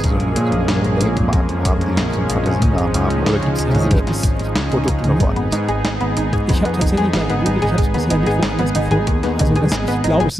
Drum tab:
HH |xxxxxxxxxxxxxxxx|xxxxxxxxxxxxxxxx|xxxxxxxxxxxxxxxx|xxxxxxxxxxxxxxxx|
SD |----o-------o---|----o----o--o---|----o-------o---|----o----o--o---|
T2 |-------o--------|-------o--------|-------o--------|-------o--------|
BD |o------oo-o-----|o-------o-o---o-|o------oo-o-----|o-------o-o-----|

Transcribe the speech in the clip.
sie so eine, so eine No-Name-Marken haben, die irgendwie so einen Fantasienamen haben. Oder gibt es diese ich, bis, ich, Produkte noch Mhm. woanders? Ich habe tatsächlich mal gegoogelt, ich habe es bisher nicht woanders gefunden. Also Mhm. das, ich glaube, es